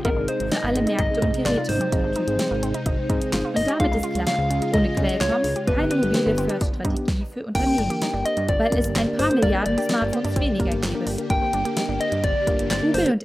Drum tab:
CC |----------------|----------------|----------------|----------------|
HH |x-xxx-xxx-xxx-ox|x-xxx-xxx-xxx-ox|x-xxx-xxx-xxx-ox|x-xxx-xxx-xx----|
CP |------------x---|------------x---|------------x---|----------------|
SD |----o-------o---|----o-------o---|----o-------o---|----o-------o---|
BD |o-------o-o-----|o-------o-o-----|o-------o-o-----|o-------o-o-o---|

CC |x---------------|----------------|----------------|
HH |x-xxx-xxx-xxx-ox|x-xxx-xxx-xxx-ox|x-xxx-xxx-xxx-ox|
CP |------------x---|------------x---|------------x---|
SD |----o-------o---|----o-------o---|----o-------o---|
BD |o-------o-o-----|o-------o-o-----|o-------o-o-----|